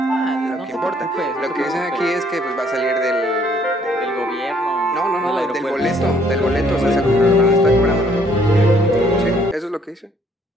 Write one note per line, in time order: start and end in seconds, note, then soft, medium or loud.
0.00 0.50 C4 soft
0.00 0.50 C5 soft
0.09 0.15 A5 soft
0.32 0.52 G5 soft
0.52 0.73 E5 soft
0.74 0.93 F4 soft
0.74 1.17 F4 medium
0.74 1.38 A5 soft
0.93 1.03 D4 soft
1.15 1.24 E4 soft
1.15 1.37 A4 medium
1.35 1.45 D4 soft
1.35 1.46 G4 medium
1.35 1.99 G5 soft
1.47 1.52 F4 medium
1.56 1.61 D4 medium
1.56 1.67 F4 soft
1.68 1.79 E4 medium
1.77 1.98 F4 medium
1.77 1.88 A4 soft
1.98 3.00 G4 medium
1.98 2.08 A#4 medium
1.98 2.36 F5 medium
2.19 2.28 C5 medium
2.41 2.50 A4 medium
2.60 2.83 A#4 medium
2.60 3.25 E5 medium
2.81 3.00 C5 medium
3.01 3.21 A#4 medium
3.21 3.42 A4 medium
3.21 3.61 A4 medium
3.21 3.84 F5 medium
3.43 3.63 C5 medium
3.63 3.73 A#4 medium
3.63 3.74 C5 medium
3.85 3.95 A#4 medium
3.85 4.06 C5 soft
3.85 4.51 G5 soft
3.97 4.01 A4 medium
4.06 4.19 G4 medium
4.06 4.30 A4 soft
4.18 4.26 F4 medium
4.27 4.37 E4 soft
4.27 4.49 G4 soft
4.48 5.55 F4 soft
4.48 4.59 F4 soft
4.48 5.58 A5 soft
4.72 4.95 A4 soft
4.93 5.13 G4 soft
5.14 5.23 A4 soft
5.35 5.45 D5 soft
5.58 5.79 C5 soft
5.78 6.34 F1 soft
5.78 6.34 F2 medium
5.78 5.99 G#3 soft
5.78 5.88 F4 medium
5.78 5.99 C5 soft
5.78 5.97 F5 soft
5.98 6.19 G#3 soft
5.98 6.20 G4 medium
5.98 6.20 C5 soft
5.98 6.18 F5 soft
6.20 6.39 G#3 soft
6.20 6.42 G#4 medium
6.20 6.41 C5 soft
6.20 6.40 F5 soft
6.41 6.96 C#2 soft
6.41 6.96 C#3 medium
6.41 6.60 G#3 soft
6.41 6.46 G4 medium
6.41 6.61 C#5 soft
6.41 6.62 F5 soft
6.53 6.63 F4 medium
6.62 6.81 G#3 soft
6.62 6.73 C#4 medium
6.62 6.83 C#5 soft
6.62 6.81 F5 soft
6.73 6.83 D#4 medium
6.81 7.03 G#3 soft
6.81 7.02 F4 medium
6.81 7.02 C#5 soft
6.81 7.02 F5 soft
7.01 7.57 A#1 medium
7.01 7.57 A#2 medium
7.01 7.22 G3 soft
7.01 8.05 G4 medium
7.01 7.22 C#5 soft
7.01 7.22 F5 soft
7.23 7.42 G3 soft
7.23 7.44 C#5 soft
7.23 7.43 F5 soft
7.44 7.63 G3 soft
7.44 7.65 C#5 soft
7.44 7.64 F5 soft
7.64 8.20 A#1 medium
7.64 8.19 A#2 medium
7.64 7.85 G3 soft
7.64 7.85 C5 soft
7.64 7.84 E5 medium
7.85 8.06 G3 soft
7.85 8.05 C5 soft
7.85 8.05 E5 soft
8.06 8.27 G3 medium
8.06 8.25 C5 soft
8.06 8.26 E5 soft
8.26 8.85 G#1 medium
8.26 8.85 G#2 medium
8.26 8.85 F3 medium
8.26 8.46 G#4 medium
8.26 8.85 C5 medium
8.26 8.85 F5 medium
8.49 8.69 A#4 medium
8.69 8.90 C5 medium
8.89 9.51 A#1 soft
8.89 9.51 A#2 medium
8.89 9.51 G3 medium
8.89 9.00 A#4 medium
8.89 9.51 C#5 soft
8.89 9.51 F5 soft
9.00 9.14 G#4 medium
9.32 9.51 G4 medium